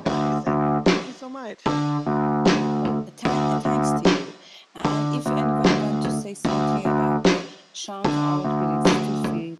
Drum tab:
HH |o-o-o-o-|o-o-o-o-|o-o-o-o-|
SD |--o---o-|--o---o-|--o---o-|
BD |o---o--o|o---o--o|o---o--o|